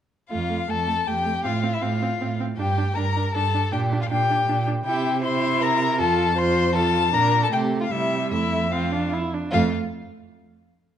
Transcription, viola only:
0.30 A3
0.49 A3
0.68 A3
0.87 A3
1.07 A3
1.25 A3
1.44 C4
1.63 C4
1.82 C4
2.02 C4
2.21 C4
2.40 C4
2.59 D4
2.78 D4
2.97 D4
3.16 D4
3.35 D4
3.54 D4
3.72 D4
3.92 D4
4.10 D4
4.30 D4
4.48 D4
4.67 D4
4.85 E4
5.24 E4
5.99 F4
6.36 F4
6.75 F4
7.13 D4
7.52 A3
7.92 G3
8.32 A3
8.71 C4
8.92 D4
9.13 E4
9.34 D4
9.53 A3

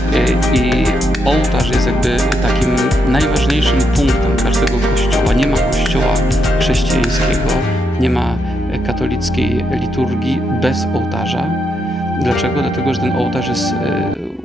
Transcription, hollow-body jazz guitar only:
0.12 F3 D#4 G4 G#4 F5
0.42 F3 D#4 G4 G#4 G5
0.85 F3 D#4 G4 G#4 F5
1.31 F3 D#4 G4 G#4 F5
1.73 F3 D#4 G4 G#4 F5
2.19 F3 D#4 G4 G#4 F5
2.48 F3 D#4 G4 G#4 F5
2.77 G3 G4 A#4 D5 G5
3.20 G3 G4 A#4 D5 F5
3.64 G3 G4 A#4 D5 F5
4.08 G3 G4 A#4 D5 F5
4.54 G3 G4 A#4 D5 F5
4.82 G3 G4 A#4 D5 F5
5.12 D#3 D#4 G4 C5 G5
5.55 D#3 D#4 G4 C5 F5
6.00 D#3 D#4 G4 C5 F5
6.43 D#3 D#4 G4 C5 F5
6.89 D#3 D#4 G4 C5 F5
7.19 D#3 D#4 G4 C5 F5
7.48 F3 D#4 G4 G#4 G5
7.61 F3 D#4 G4 G#4 F5
12.31 G3 G4 A#4 D5 F5

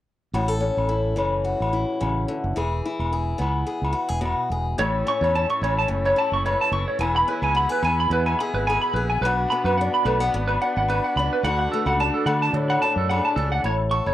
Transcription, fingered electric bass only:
0.33 A1
0.77 A1
1.17 F#1
1.60 A1
2.01 A1
2.44 F#1
2.57 E1
2.99 E1
3.40 C#2
3.82 C#2
4.10 E1
4.50 E1
4.79 A1
5.21 E2
5.62 A1
5.89 F#1
6.32 F#1
6.72 F#1
6.99 E1
7.42 C#2
7.82 E2
8.10 E2
8.54 G#1
8.93 A#1
9.21 B1
9.64 F#2
10.05 B1
10.34 G#1
10.76 G#1
11.16 C#2
11.43 D2
11.86 C#2
12.26 D3
12.53 D3
12.96 F#2
13.36 C#2
13.64 A1
14.06 F#1

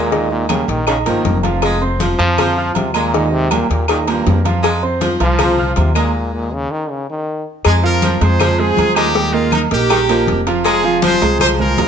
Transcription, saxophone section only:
Already playing: G#3
0.88 D#3
1.07 F3
1.64 G#3
2.01 F3
2.39 F3
2.95 G#3
3.89 D#3
4.09 F3
4.63 G#3
5.01 F3
5.39 F3
5.95 G#3
7.65 G#3
8.03 F3
8.40 F3
8.96 G#3
9.90 D#3
10.09 F3
10.65 G#3
11.03 F3
11.41 F3

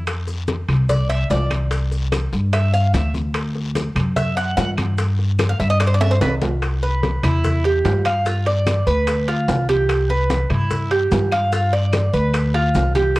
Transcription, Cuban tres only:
0.89 D5
1.09 E5
1.30 D5
2.53 E5
2.74 F5
2.94 E5
4.16 E5
4.37 F#5
4.57 F#5
5.49 F5
5.60 E5
5.70 D#5
5.80 D5
5.87 C5
5.94 D5
6.01 E5
6.11 C5
6.21 B4
6.83 B4
7.24 E4
7.65 G4
8.06 F5
8.26 F4
8.46 D5
8.87 B4
9.28 F4
9.69 G4
10.10 B4
10.50 E4
10.91 G4
11.32 F5
11.52 F4
11.73 D5
12.14 B4
12.54 F4
12.95 G4

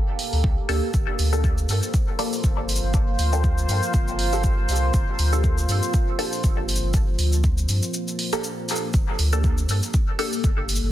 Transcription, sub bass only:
0.33 D2
0.44 C2
0.69 D2
0.94 G1
1.19 D2
1.69 G2
2.44 G1
2.83 G1
3.19 D2
3.69 G2
3.94 G1
4.69 C2
4.94 G1
5.19 D2
5.69 G2
6.44 G1
6.83 G1
7.19 D2
7.69 G2
8.94 G1
9.19 D2
9.69 G2
10.44 G1
10.83 G1

